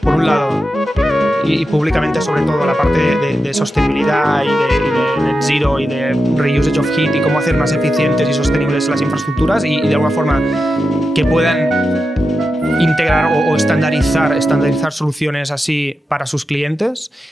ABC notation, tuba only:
X:1
M:2/4
L:1/8
Q:1/4=129
K:G#m
V:1 name="Tuba" clef=bass
C,,2 G,,, z | C,,2 C,, z | D,,2 D,, z | E,,2 B,,, z |
C,,2 G,,, z | G,,,2 D,, z | G,,,2 B,,,2 | C,,2 G,,,2 |
B,,,2 B,,,2 | C,,2 G,,,2 | G,,,2 G,,2 | C,,2 G,,,2 |
B,,,2 F,,2 | G,,,2 D,,2 | G,,,2 G,,2 | C,,2 C,,2 |]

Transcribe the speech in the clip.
por un lado, y, públicamente sobre todo la parte de, sostenibilidad y de, net zero y de reusage of heat y cómo hacer más eficientes y sostenibles las infraestructuras y, de alguna forma que puedan integrar o, estandarizar, estandarizar soluciones así para sus clientes.